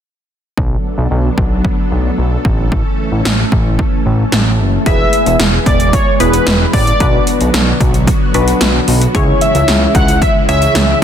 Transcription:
0.57 B1 F#3 B3 D4 A4, kick
0.98 B1
1.11 B1
1.38 B1, kick
1.65 kick
1.91 B1
2.18 B1
2.45 A1 E3 A3 C#4, kick
2.72 kick
3.12 A1
3.25 A1, snare
3.52 A1, kick
3.79 kick
4.06 A1
4.32 A1, snare
4.59 F#1
4.86 E1 E3 G#3 B3 E4 G#4 B4 E5, kick, closed hi-hat
5.13 closed hi-hat
5.26 E1, closed hi-hat
5.40 E1, snare, closed hi-hat
5.66 E1 D5, kick, closed hi-hat
5.80 closed hi-hat
5.93 C#5, kick, closed hi-hat
6.20 E1 B3 E4 G#4 B4, closed hi-hat
6.33 closed hi-hat
6.47 E1, snare, closed hi-hat
6.73 A1 D5, kick, open hi-hat
6.87 closed hi-hat
7.00 B1 D3 F#3 B3 D4 F#4 B4, kick, closed hi-hat
7.27 closed hi-hat
7.41 B1, closed hi-hat
7.54 B1, snare, closed hi-hat
7.81 B1, kick, closed hi-hat
7.94 closed hi-hat
8.07 kick, closed hi-hat
8.34 B1 B3 D4 F#4 B4, closed hi-hat
8.48 closed hi-hat
8.61 B1, snare, closed hi-hat
8.88 B1, open hi-hat
9.01 closed hi-hat
9.15 C#2 C#3 E3 G#3 C#4 E4 G#4 C#5, kick, closed hi-hat
9.41 E5, closed hi-hat
9.55 C#2, closed hi-hat
9.68 C#2, snare, closed hi-hat
9.95 C#2 F#5, kick, closed hi-hat
10.08 closed hi-hat
10.22 E5, kick, closed hi-hat
10.49 C#2 C#4 E4 G#4 C#5 E5, closed hi-hat
10.62 closed hi-hat
10.75 C#2, snare, closed hi-hat

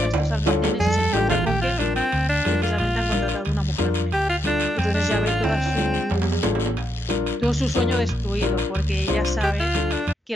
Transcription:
Already playing: A1 D5
0.14 D2, cowbell, high conga, high timbale, long guiro
0.46 D4 F4 A4, cowbell, high conga, high timbale, short guiro
0.64 high conga, low timbale, short guiro
0.80 F2 A4, cowbell, long guiro
0.87 high conga
0.98 high conga
1.13 A1 D4 F4 G4 A4, cowbell, short guiro
1.30 F4, low conga, low timbale, short guiro
1.42 low conga
1.46 A#1 G4, high conga, high timbale, long guiro
1.62 F4
1.79 D4 F4 A#4, high conga, high timbale, short guiro
1.96 C4, high timbale, short guiro
2.12 D2, high conga, high timbale, long guiro
2.29 D4
2.45 F2 D4 F4 A#4, high conga, high timbale, low timbale, short guiro
2.62 F4, high timbale, short guiro
2.78 A#1 F4, high timbale, long guiro
3.12 D4 F4 A#4, high conga, high timbale, short guiro
3.28 high timbale, short guiro
3.45 D2, high conga, high timbale, long guiro
3.78 F2 D4 F4 A#4, high conga, high timbale, low timbale, short guiro
3.94 high timbale, short guiro
4.11 D2 G4, high conga, high timbale, long guiro
4.29 F4
4.44 D4 F4 A4, high conga, high timbale, short guiro
4.60 high timbale, short guiro
4.77 F2 C4, high conga, high timbale, long guiro
4.94 D4
5.09 A1 D4 F4 A4, high conga, high timbale, low timbale, short guiro
5.26 F4, high timbale, short guiro
5.43 D2 C4, high conga, high timbale, long guiro
5.66 high timbale
5.77 D4 F4 C5, high conga, short guiro
5.94 short guiro
6.10 F2, high conga, low timbale, long guiro
6.22 low timbale
6.32 low timbale
6.43 A1 D4 F4 A4, high conga, low timbale, short guiro
6.55 low timbale
6.60 short guiro
6.66 low timbale
6.77 A#1, high conga, high timbale, long guiro
7.09 D4 F4 A#4, high conga, high timbale, short guiro
7.26 high timbale, short guiro
7.43 D2, high conga, high timbale, long guiro
7.74 F2 D4 F4 A#4, high conga, high timbale, low timbale, short guiro
7.91 high timbale, short guiro
8.09 A#1, high conga, high timbale, long guiro
8.41 D4 F4 A#4, high conga, high timbale, short guiro
8.58 high timbale, short guiro
8.75 D2, high conga, high timbale, long guiro
9.07 C2 D4 F4 C5, high conga, high timbale, low timbale, short guiro
9.25 high timbale, short guiro
9.41 D2 G4, high conga, high timbale, long guiro
9.60 F4
9.75 D4 F4 A4, high conga, high timbale, short guiro
9.91 D4, high timbale, short guiro
10.07 F2 D4, high conga, high timbale, long guiro

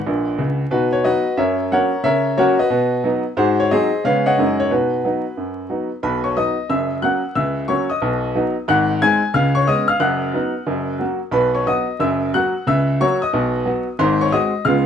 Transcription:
Already playing: B4 D#5 F#5
0.06 A#1 A#2
0.39 C#2 C#3
0.71 B2 D#4 F#4 B4
0.93 C#5
1.04 F#3 B3 D#4 F#4 B4 D#5
1.37 F#2 A#4 C#5 E5
1.72 F#3 A#3 C#4 A#4 C#5 F#5
2.04 C#3 A#4 C#5 E5
2.37 F#3 A#3 C#4 F#4 A#4 C#5
2.59 F#4 B4 D#5
2.70 B2
3.04 F#3 B3 D#4
3.37 G#2 F#4 G#4 C5
3.60 C#5
3.71 F#3 C4 D#4 G#4 C5 D#5
4.04 C#3 G#3 B3 C#4 B4 C#5 F5
4.26 C#5 D#5 F#5
4.38 F#2 G#3 A#3 D#4
4.60 C#5
4.71 B2 D#4 F#4 B4
5.04 F#3 B3 D#4
5.37 F#2
5.70 F#3 B3 D#4
6.03 B1 B2 B4 B5
6.24 C#5 C#6
6.36 F#3 B3 D#4 D#5 D#6
6.70 F#1 F#2 E5 E6
7.02 F#3 A#3 C#4 F#5 F#6
7.35 C#2 C#3 E5 E6
7.68 F#3 A#3 C#4 C#5 C#6
7.90 D#5 D#6
8.02 B1 B2
8.35 F#3 B3 D#4
8.68 G#1 G#2 F#5 F#6
9.02 G#3 C4 D#4 G#5 G#6
9.34 C#2 C#3 F5 F6
9.55 C#5 C#6
9.67 G#3 B3 C#4 D#5 D#6
9.88 F5 F6
10.00 F#1 F#2 F#5 F#6
10.33 F#3 B3 D#4
10.66 F#1 F#2
10.99 F#3 A#3 F#4
11.31 B1 B2 B4 B5
11.55 C#5 C#6
11.66 F#3 B3 F#4 D#5 D#6
12.00 F#1 F#2 E5 E6
12.34 F#3 A#3 F#4 F#5 F#6
12.67 C#2 C#3 E5 E6
13.00 F#3 A#3 F#4 C#5 C#6
13.22 D#5 D#6
13.33 B1 B2
13.66 F#3 B3 F#4
13.99 G#1 G#2 C5 C6
14.21 C#5 C#6
14.32 G#3 C4 F#4 D#5 D#6
14.65 C#2 C#3 G#3 B3 F4 F5 F6

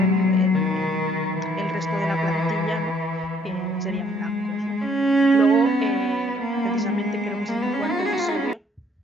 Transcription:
Already playing: F#3
0.54 D#3
1.33 E3
3.43 F#3
3.87 G#3
4.82 C#4
5.65 B3
6.40 A#3
6.78 G#3
7.48 A#3
7.62 B3
7.73 C#4
7.83 D#4
7.91 F4
7.98 F#4
8.05 G#4
8.13 F#4
8.19 F4
8.28 D#4
8.36 C#4
8.45 B3

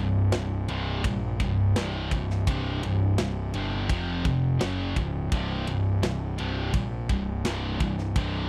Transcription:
Already playing: C1 C2 G2
0.32 C1 C2 G2, snare, ride
0.68 C1 C2 G2 C3, ride
1.04 A#1 C2 G2, kick, ride
1.40 C1 C2 G2, kick, ride
1.76 C1 C2 G2 C3, snare, ride
2.11 C1 C2 G2, kick, ride
2.30 snare
2.47 C1 C2 G2 C3, kick, ride
2.83 C1 C2 G2, ride
3.18 C1 C2 G2, snare, ride
3.54 G1 C2 G2 C3, ride
3.89 F1 F2 C3 F3, kick, ride
4.25 F1 F2 C3, kick, ride
4.60 F#1 F#2 C#3 F#3, snare, ride
4.96 C#1 F#2 C#3, kick, ride
5.32 C1 C2 G2 C3, kick, ride
5.67 C1 C2 G2, ride
6.03 C1 C2 G2, snare, ride
6.38 C1 C2 G2 C3, ride
6.74 A#1 C2 G2, kick, ride
7.09 C1 C2 G2, kick, ride
7.45 C1 C2 G2 C3, snare, ride
7.80 C1 C2 G2, kick, ride
7.98 snare
8.16 C1 C2 G2 C3, kick, ride

